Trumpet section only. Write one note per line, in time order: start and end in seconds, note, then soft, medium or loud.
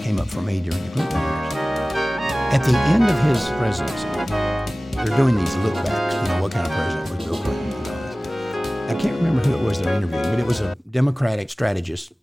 1.14 1.50 A#3 medium
1.14 1.50 D#4 medium
1.14 1.50 G4 medium
1.14 1.50 C#5 loud
1.53 1.89 C#4 medium
1.53 1.89 G4 medium
1.53 1.89 A#4 medium
1.53 1.89 D#5 medium
1.93 2.16 D#4 medium
1.93 2.16 A#4 loud
1.93 2.16 C#5 medium
1.93 2.16 G5 loud
2.18 2.31 G4 medium
2.18 2.31 C#5 medium
2.18 2.31 D#5 medium
2.18 2.31 A#5 loud
2.32 2.57 F4 loud
2.32 2.57 A#4 loud
2.32 2.57 C#5 medium
2.32 2.57 G#5 loud
2.58 2.70 D#4 medium
2.58 2.70 A#4 medium
2.58 2.70 C#5 medium
2.58 2.70 G5 medium
2.72 2.95 F4 loud
2.72 2.95 B4 medium
2.72 2.95 C#5 loud
2.72 2.95 G#5 loud
2.99 3.11 D#4 medium
2.99 3.11 G#4 loud
2.99 3.11 B4 medium
2.99 3.11 F#5 loud
3.13 3.36 C#4 medium
3.13 3.37 G#4 medium
3.13 3.37 B4 medium
3.13 3.37 F5 loud
3.37 3.76 C#4 medium
3.37 3.76 G#4 medium
3.37 3.76 B4 medium
3.37 3.76 F#5 medium
3.77 3.89 C#4 medium
3.77 3.88 G#4 medium
3.77 3.89 B4 medium
3.77 3.89 F5 medium
3.91 4.15 B3 medium
3.91 4.15 F4 medium
3.91 4.15 G#4 medium
3.91 4.15 D#5 loud
4.18 4.23 C#4 medium
4.18 4.23 G#4 medium
4.18 4.23 B4 medium
4.18 4.23 F5 medium
4.30 4.66 C4 medium
4.30 4.66 F#4 medium
4.30 4.66 G#4 medium
4.30 4.66 D#5 loud
4.96 5.02 D#4 medium
4.96 5.02 G#4 medium
4.96 5.02 C5 medium
4.96 5.02 F#5 medium
5.10 5.24 C#4 medium
5.10 5.24 G#4 medium
5.10 5.24 B4 medium
5.10 5.24 F5 loud
5.26 5.34 C5 medium
5.37 5.74 B3 medium
5.37 5.75 F4 medium
5.37 5.74 G#4 medium
5.37 5.75 C#5 medium
5.75 5.81 C#4 medium
5.75 5.81 G#4 medium
5.75 5.81 B4 medium
5.75 5.81 F5 medium
5.89 6.25 D#4 medium
5.89 6.25 G#4 medium
5.89 6.25 C5 medium
5.89 6.25 F5 medium
6.28 6.39 C4 medium
6.28 6.39 F#4 medium
6.28 6.39 G#4 medium
6.28 6.39 D#5 medium
6.53 6.65 C#4 medium
6.53 6.65 F#4 medium
6.53 6.65 A#4 medium
6.53 6.66 F5 medium
6.68 7.04 D#4 medium
6.68 7.04 A#4 medium
6.68 7.04 C#5 medium
6.68 7.04 G5 medium